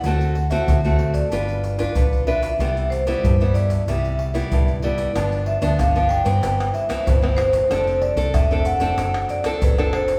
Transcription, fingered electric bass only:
\new Staff \with { instrumentName = "Fingered electric bass" } { \clef bass \time 4/4 \key c \major \tempo 4 = 94 d,4 d,4 g,,4 b,,4 | c,4 g,4 c,4 c,4 | g,,8. d,16 g,,8. g,16 g,,8 r8 g,,4 | f,,8. c,16 f,,8. f,,16 fis,,8 r8 fis,,4 | }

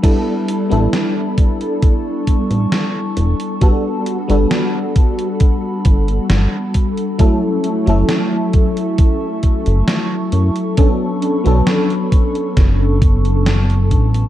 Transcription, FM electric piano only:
\new Staff \with { instrumentName = "FM electric piano" } { \time 4/4 \key a \mixolydian \tempo 4 = 67 <g b d' e' a'>8. <g b d' e' a'>2.~ <g b d' e' a'>16 | <g b d' fis' a'>8. <g b d' fis' a'>2.~ <g b d' fis' a'>16 | <fis a cis' e' a'>8. <fis a cis' e' a'>2.~ <fis a cis' e' a'>16 | <fis b cis' d' a'>8. <fis b cis' d' a'>2.~ <fis b cis' d' a'>16 | }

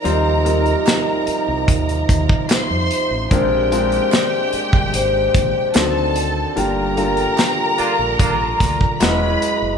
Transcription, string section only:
\new Staff \with { instrumentName = "String section" } { \time 4/4 \key ees \major \tempo 4 = 74 <bes' bes''>2. <c'' c'''>4 | <g' g''>2. <a' a''>4 | <bes' bes''>2. <b' b''>4 | }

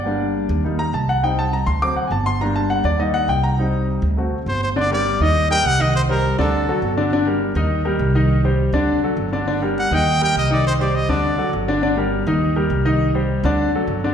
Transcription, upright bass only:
\new Staff \with { instrumentName = "Upright bass" } { \clef bass \time 4/4 \key g \minor \tempo 4 = 204 g,,4. ees,4. c,4~ | c,4. d,4. g,,4~ | g,,4. ees,4. c,4~ | c,4. d,4. g,,4~ |
g,,4. ees,4. c,4~ | c,4. d,4. g,,4~ | g,,4. ees,4. c,4~ | c,4. d,4. g,,4~ |
g,,4. ees,4. c,4~ | c,4. d,4. g,,4~ | g,,4. ees,4. c,4~ | c,4. d,4. g,,4 | }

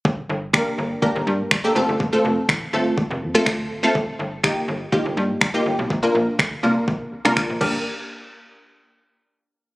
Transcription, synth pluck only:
\new Staff \with { instrumentName = "Synth pluck" } { \time 4/4 \key g \minor \tempo 4 = 123 r4 <bes d' g' bes'>8. r16 <bes d' g' bes'>4 r16 <bes d' g' a'>16 <a c' f' a'>8 | r16 <a c' f' a'>4 r16 <a c' f' a'>4 r16 <a c' f' a'>8. r16 <a c' f' a'>16 | r4 <bes ees' f' g'>8. r16 <bes ees' f' g'>4 r16 <bes ees' f' g'>8. | r16 <bes d' f' bes'>4 r16 <bes d' f' bes'>4 r16 <bes d' f' bes'>8. <bes d' g' bes'>8 |
r1 | }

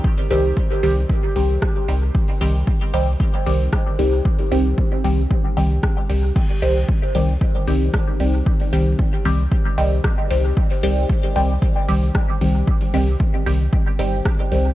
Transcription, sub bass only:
\new Staff \with { instrumentName = "Sub bass" } { \clef bass \time 4/4 \key c \minor \tempo 4 = 114 r8 c,8 r8 c,8 r8 c,8 r8 c,8 | r8 c,8 r8 c,8 r8 c,8 r8 c,8 | r8 c,8 r8 c,8 r8 c,8 r8 c,8 | r8 c,8 r8 c,8 r8 c,8 r8 c,8 |
r8 c,8 r8 c,8 r8 c,8 r8 c,8 | r8 c,8 r8 c,8 r8 c,8 r8 c,8 | r8 c,8 r8 c,8 r8 g,,8 r8 c,8 | }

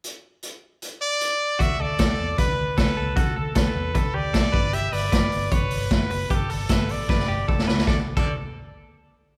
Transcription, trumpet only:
\new Staff \with { instrumentName = "Trumpet" } { \time 4/4 \key d \major \tempo 4 = 153 r2 r8 d''4. | e''8 d''4. b'4 b'4 | a'8 a'8 b'4 a'8 d''4. | e''8 d''4. b'4 b'4 |
a'4 b'8 d''2 r8 | d''16 r8 d''8 r2 r8. | }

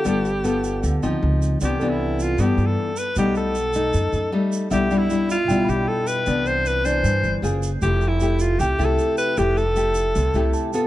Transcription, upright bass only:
\new Staff \with { instrumentName = "Upright bass" } { \clef bass \time 4/4 \key c \major \tempo 4 = 155 g,,2 d,8 d,16 r16 des,4 | c,2 g,8 g,8 r4 | b,,2 fis,8 fis,8 r4 | b,,2 b,,8 b,,8 r4 |
c,2 g,8 g,,16 r16 fis,,4 | f,,2 c,8 c,8 r4 | f,,2 c,8 c,8 r4 | }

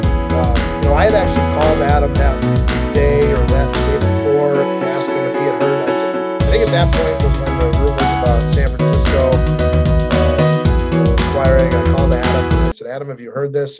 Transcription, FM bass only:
\new Staff \with { instrumentName = "FM bass" } { \clef bass \time 4/4 \key e \major \tempo 4 = 113 e,,8 e,8 e,,8 e,16 e,16 e,,16 e,,16 e,8 e,,8 e,8 | b,,8 b,8 b,,8 b,16 b,16 b,,16 b,,16 b,8 b,,8 fis,8 | r1 | cis,8 cis8 cis,8 cis16 cis16 cis,16 cis,16 cis8 cis,8 dis8~ |
dis8 dis8 dis,8 dis16 dis16 dis,16 dis,16 dis8 dis,8 dis8 | e,8 e8 e,8 e16 e16 e,16 e,16 e8 e,8 e8 | }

